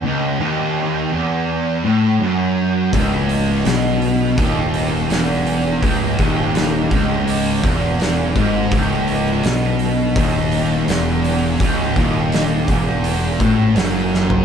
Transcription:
<<
  \new Staff \with { instrumentName = "Distorted electric guitar" } { \clef bass \time 4/4 \key cis \minor \tempo 4 = 83 cis,8 dis,4 e,4 a,8 fis,4 | cis,4 b,4 dis,4 e,4 | cis,8 dis,4 cis,4 e,4 gis,8 | cis,4 b,4 dis,4 e,4 |
cis,8 dis,4 e,4 a,8 fis,4 | }
  \new Staff \with { instrumentName = "Distorted electric guitar" } { \clef bass \time 4/4 \key cis \minor cis,8 dis,4 e,4 a,8 fis,4 | cis,4 b,4 dis,4 e,4 | cis,8 dis,4 cis,4 e,4 gis,8 | cis,4 b,4 dis,4 e,4 |
cis,8 dis,4 e,4 a,8 fis,4 | }
  \new Staff \with { instrumentName = "Fingered electric bass" } { \clef bass \time 4/4 \key cis \minor r1 | cis,,4 b,,4 dis,,4 e,,4 | cis,,8 dis,,4 cis,,4 e,,4 gis,,8 | cis,,4 b,,4 dis,,4 e,,4 |
cis,,8 dis,,4 e,,4 a,,8 fis,,4 | }
  \new DrumStaff \with { instrumentName = "Drums" } \drummode { \time 4/4 r4 r4 r4 r4 | <hho bd>8 hho8 <hho sn>8 hho8 <hho bd>8 hho8 <hho sn>8 hho8 | <hho bd>8 <hho bd>8 <hho sn>8 <hho bd>8 hho8 <hho bd>8 <hho sn>8 <hho bd>8 | <hho bd>8 hho8 <hho sn>8 hho8 <hho bd>8 hho8 <hho sn>8 hho8 |
<hho bd>8 <hho bd>8 <hho sn>8 <hho bd>8 hho8 <hho bd>8 <hho sn>8 sn16 tomfh16 | }
>>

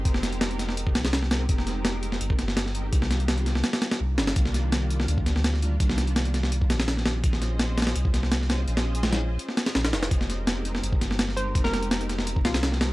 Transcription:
<<
  \new Staff \with { instrumentName = "Synth pluck" } { \time 4/4 \key f \minor \tempo 4 = 167 r1 | r1 | r1 | r1 |
r1 | r1 | r1 | r2. r8 c''8 |
r16 bes'16 bes'16 r4. r16 f'4. | }
  \new Staff \with { instrumentName = "String machine" } { \time 4/4 \key f \minor <aes c' ees' g' bes'>2. r4 | <aes c' ees' g' bes'>2. r4 | <ees g bes d' f'>2. r4 | <ees g bes d' f'>2. r4 |
r1 | <des' f' aes' c'' ees''>2. r4 | <des' f' aes' c'' ees''>2. r4 | <aes c' ees' g' bes'>2. r4 |
<aes c' ees' g' bes'>2. r4 | }
  \new Staff \with { instrumentName = "Sub bass" } { \clef bass \time 4/4 \key f \minor f,,2~ f,,8 c,4. | f,,2 g,,8 g,,4. | c,2 r4 c,8 g,,8 | c,2 d,8 d,4. |
c,2~ c,8 bes,,4. | bes,,2 c,8 c,4. | bes,,2 r4 bes,,8 f,,8 | f,,2 g,,8 g,,4. |
f,,2~ f,,8 c,4. | }
  \new DrumStaff \with { instrumentName = "Drums" } \drummode { \time 4/4 <hh bd>16 sn16 <hh sn>16 hh16 <hh sn>16 hh16 <hh sn>16 sn16 hh16 bd16 <hh sn>16 <hh sn>16 <hh sn>16 sn16 <hh sn>8 | <hh bd>16 sn16 <hh sn>8 <hh sn>8 hh16 sn16 hh16 bd16 <hh sn>16 sn16 <hh sn>16 sn16 hh8 | <hh bd>16 sn16 <hh sn>16 hh16 <hh sn>16 hh16 <hh sn>16 sn16 <hh sn>16 <hh sn>16 <hh sn>16 <hh sn>16 r8 <hh sn>16 <hh sn>16 | <hh bd>16 sn16 <hh sn>8 <hh sn>8 hh16 sn16 hh16 bd16 <hh sn>16 sn16 <hh sn>16 sn16 hh8 |
<hh bd>16 sn16 <hh sn>16 hh16 <hh sn>16 hh16 <hh sn>16 sn16 hh16 bd16 <hh sn>16 <hh sn>16 <hh sn>16 sn16 <hh sn>8 | <hh bd>16 sn16 <hh sn>8 <hh sn>8 <hh sn>32 <hh sn>32 <hh sn>16 hh16 bd16 <hh sn>16 sn16 <hh sn>16 sn16 <hh sn>8 | hh16 <hh sn>8 hh16 <hh sn>16 <hh sn>8. hh16 sn16 <hh sn>16 <hh sn>16 <hh sn>16 <hh sn>16 <hh sn>16 <hh sn>16 | <hh bd>16 sn16 <hh sn>8 <hh sn>8 hh16 sn16 hh16 bd16 <hh sn>16 sn16 <hh sn>16 sn16 hh8 |
<hh bd>16 sn16 <hh sn>16 hh16 <hh sn>16 hh16 <hh sn>16 sn16 hh16 bd16 <hh sn>16 <hh sn>16 <hh sn>16 sn16 <hh sn>8 | }
>>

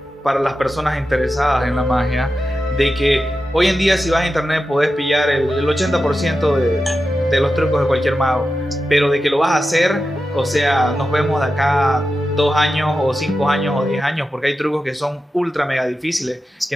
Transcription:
<<
  \new Staff \with { instrumentName = "Soft synth lead" } { \time 3/4 \key c \major \tempo 4 = 77 r4 a'4 c''4 | e''2 r4 | a'4 e''4 d''4 | c''2~ c''8 r8 |
e'4 b'4 a'4 | a'4. a'8 b'4 | }
  \new Staff \with { instrumentName = "Handpan" } { \time 3/4 \key c \major r8 a'2~ a'8~ | a'8 r2 r8 | r4. c'4.~ | c'4. r4. |
r4. a'4.~ | a'4. r4. | }
  \new Staff \with { instrumentName = "Handpan" } { \clef bass \time 3/4 \key c \major g4 r2 | r2. | r4. g4.~ | g4. r4. |
r2. | r2 g4 | }
  \new Staff \with { instrumentName = "Synth drone" } { \clef bass \time 3/4 \key c \major <d d'>2.~ | <d d'>2.~ | <d d'>2.~ | <d d'>2.~ |
<d d'>2.~ | <d d'>2. | }
  \new Staff \with { instrumentName = "Analog synth bass" } { \clef bass \time 3/4 \key c \major c,2.~ | c,2. | f,2.~ | f,2. |
g,2.~ | g,2. | }
>>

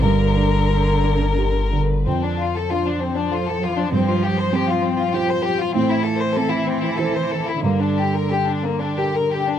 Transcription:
<<
  \new Staff \with { instrumentName = "Violin section" } { \time 3/4 \key f \major \tempo 4 = 94 bes'2~ bes'8. r16 | c'16 d'16 f'16 a'16 f'16 d'16 c'16 d'16 f'16 a'16 f'16 d'16 | c'16 f'16 g'16 c''16 g'16 f'16 c'16 f'16 g'16 c''16 g'16 f'16 | c'16 e'16 a'16 c''16 a'16 e'16 c'16 e'16 a'16 c''16 a'16 e'16 |
bes16 d'16 g'16 bes'16 g'16 d'16 bes16 d'16 g'16 bes'16 g'16 d'16 | }
  \new Staff \with { instrumentName = "Grand piano" } { \time 3/4 \key f \major g,8 d'8 bes'8 d'8 g'8 d8 | f,4 d'4 <a' c''>4 | g,4 c'4 <f' c''>4 | a,4 c'4 <e' c''>4 |
g,4 d'4 <g' bes'>4 | }
  \new Staff \with { instrumentName = "Cello" } { \clef bass \time 3/4 \key f \major d2~ d8 r8 | f2.~ | f2. | e2. |
d2~ d8 r8 | }
  \new Staff \with { instrumentName = "Sub bass" } { \clef bass \time 3/4 \key f \major g,,2. | r2. | r2. | r2. |
r2. | }
>>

